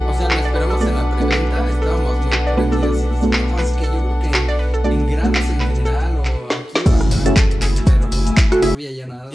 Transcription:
Already playing: analog synth bass B1, string section D4 E4 A4 B4 F#5, analog synth pad F#4 B4 G#5 D6
0.20 shaker
0.31 synth arpeggio sound F#4, clap, shaker
0.45 synth arpeggio sound D5, shaker
0.56 synth arpeggio sound B4
0.70 synth arpeggio sound A4, shaker
0.80 synth stab A3 B3 D4 F#4 A4, synth arpeggio sound D5, shaker
0.96 shaker
1.20 synth stab A3 B3 D4 F#4 A4, shaker
1.31 clap, shaker
1.46 shaker
1.57 synth arpeggio sound B4
1.71 shaker
1.82 synth arpeggio sound A4, shaker
1.97 shaker
2.22 shaker
2.32 synth arpeggio sound F#4, clap, shaker
2.47 synth arpeggio sound D5, shaker
2.57 synth stab A3 B3 D4 F#4 A4, synth arpeggio sound B4
2.71 synth stab A3 B3 D4 F#4 A4, synth arpeggio sound A4, shaker
2.82 synth stab A3 B3 D4 F#4 A4, synth arpeggio sound D5, shaker
2.98 shaker
3.22 synth stab A3 B3 D4 F#4 A4, shaker
3.33 clap, shaker
3.48 shaker
3.58 synth arpeggio sound B4, clap
3.73 shaker
3.83 synth arpeggio sound A4, shaker
3.98 shaker
4.23 shaker
4.34 synth arpeggio sound F#4, clap, shaker
4.49 synth arpeggio sound D5, shaker
4.59 synth arpeggio sound B4
4.74 synth arpeggio sound A4, shaker
4.84 synth stab A3 B3 D4 F#4 A4, synth arpeggio sound D5, shaker
4.99 shaker
5.23 synth stab A3 B3 D4 F#4 A4, shaker
5.35 clap, shaker
5.50 shaker
5.60 synth arpeggio sound B4, clap
5.75 shaker
5.85 synth arpeggio sound A4, shaker
6.00 shaker
6.25 clap, shaker
6.50 snare
6.75 snare
6.85 synth stab A3 C#4 E4 F#4 G#4, analog synth pad A3 F#4 G#5 E6, string section E4, synth arpeggio sound A4, kick, closed hi-hat, crash, impact, shaker
7.01 cross-stick, shaker
7.11 analog synth bass F#1, open hi-hat, shaker
7.25 synth stab A3 C#4 E4 F#4 G#4, synth pluck A4, closed hi-hat, shaker
7.36 synth pluck A4, kick, snare, clap, closed hi-hat, shaker
7.51 closed hi-hat, shaker
7.61 analog synth bass F#1, synth arpeggio sound G#4, clap, open hi-hat, shaker
7.76 snare, closed hi-hat, shaker
7.87 synth arpeggio sound F#4, kick, closed hi-hat, shaker
8.02 shaker
8.12 analog synth bass F#1, open hi-hat, shaker
8.22 string section G#5
8.27 closed hi-hat, shaker
8.37 synth arpeggio sound E4, kick, snare, clap, closed hi-hat, shaker
8.52 synth pluck F#4, synth arpeggio sound A4, cross-stick, closed hi-hat, shaker
8.62 analog synth bass F#1, synth pluck E4, synth arpeggio sound G#4, open hi-hat, shaker

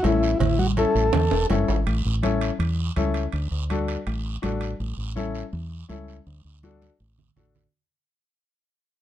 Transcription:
0.03 fingered electric bass A1, upright piano C#4 E4 A4, transistor combo organ E4, cowbell, high conga, low timbale, short guiro
0.23 short guiro
0.39 fingered electric bass A1, transistor combo organ E4, cowbell, low conga, long guiro
0.59 transistor combo organ F#4, high conga
0.77 upright piano C#4 E4 A4, transistor combo organ A4, cowbell, high conga, short guiro
0.95 fingered electric bass A1, short guiro
1.13 fingered electric bass E2, cowbell, low conga, high timbale, long guiro
1.31 fingered electric bass E1, high timbale
1.50 fingered electric bass F#1, upright piano C#4 E4 A4, cowbell, high conga, low timbale, short guiro
1.68 fingered electric bass G#1, low timbale, short guiro
1.87 fingered electric bass A1, high timbale, long guiro
2.05 fingered electric bass A1
2.23 upright piano C#4 E4 A4, high conga, high timbale, short guiro
2.41 high timbale, short guiro
2.59 fingered electric bass E2, high timbale, long guiro
2.96 fingered electric bass C#2, upright piano C#4 E4 A4, high conga, high timbale, short guiro
3.14 high timbale, short guiro
3.32 fingered electric bass D2, high timbale, long guiro
3.51 fingered electric bass D2
3.70 upright piano D4 F#4 A4, high conga, high timbale, short guiro
3.88 high timbale, short guiro
4.07 fingered electric bass A1, high timbale, long guiro
4.42 fingered electric bass A1, upright piano D4 F#4 A4, high conga, high timbale, low timbale, short guiro
4.61 high timbale, short guiro
4.80 fingered electric bass A1, long guiro
4.97 fingered electric bass A1
5.16 upright piano C#4 E4 A4, high conga, short guiro
5.35 short guiro
5.53 fingered electric bass E2, long guiro
5.89 fingered electric bass C#2, upright piano C#4 E4 A4, high conga, short guiro
6.08 short guiro
6.26 fingered electric bass D2, long guiro
6.45 fingered electric bass D2
6.63 upright piano D4 F#4 A4, high conga, short guiro
6.82 high conga, short guiro
7.00 fingered electric bass A1, long guiro
7.19 low conga
7.36 fingered electric bass A1, upright piano D4 F#4 A4, low conga, short guiro
7.55 low conga, short guiro

